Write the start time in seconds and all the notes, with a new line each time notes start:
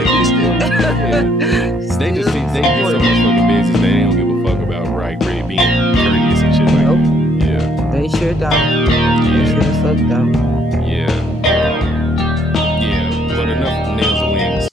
0.04 A#1 A#2 F3 A#3 C4 F4, kick, closed hi-hat
0.24 high conga
0.43 A#1, closed hi-hat
0.61 high conga
0.79 A#1, snare, closed hi-hat
0.97 low conga
1.15 closed hi-hat, low conga
1.52 A#1, kick, closed hi-hat, high conga
1.89 F2, closed hi-hat, high conga
2.26 D2, snare, closed hi-hat
2.63 A#2 F3 A#3 C4 F4, closed hi-hat, low conga
3.00 A#1 A#2 F3 A#3 C4, kick, closed hi-hat
3.05 F4
3.19 high conga
3.36 A#1, closed hi-hat
3.58 high conga
3.74 A#1, snare, closed hi-hat
3.93 low conga
4.11 closed hi-hat, high conga, low conga
4.47 G1, kick, closed hi-hat, high conga
4.85 A#1, closed hi-hat, high conga
5.21 A#1, snare, closed hi-hat
5.58 A#1 A#2 F3 A#3 C4 F4, closed hi-hat, low conga
5.94 D#1 D#2 A#2 D#3 G3 A#3 D#4, kick, closed hi-hat
6.14 high conga
6.30 D#1, closed hi-hat
6.49 high conga
6.67 D#1, snare, closed hi-hat
6.87 low conga
7.04 closed hi-hat, high conga, low conga
7.41 D#1, kick, closed hi-hat, high conga
7.59 snare
7.77 A#1, closed hi-hat, high conga
8.13 G1, snare, closed hi-hat
8.50 D#3 G3 A#3 D#4, closed hi-hat, low conga
8.54 D#2 A#2
8.86 D#1 D#2 A#2 D#3, kick, closed hi-hat
8.90 G3 A#3 D#4
9.07 high conga
9.24 D#1, closed hi-hat
9.44 high conga
9.60 D#1, kick, snare, closed hi-hat
9.97 closed hi-hat, high conga, low conga
10.33 C2, kick, closed hi-hat, high conga
10.71 D#1, closed hi-hat, high conga
11.08 D#1, snare, closed hi-hat
11.28 high conga
11.44 D#1 D#2 A#2 D#3 G3 A#3 D#4, closed hi-hat, low conga
11.63 low conga
11.81 D#1 D#2, kick, closed hi-hat
12.18 D#1 G3, closed hi-hat
12.36 closed hi-hat
12.54 D#1 D#4, snare, closed hi-hat
12.92 D#1 A#3, kick, closed hi-hat
13.11 snare
13.28 D#1 D#3, closed hi-hat
13.65 D#1 G3, closed hi-hat
13.84 closed hi-hat
14.01 D#1 D#4, snare, closed hi-hat
14.39 D#1 A#3, closed hi-hat
14.57 kick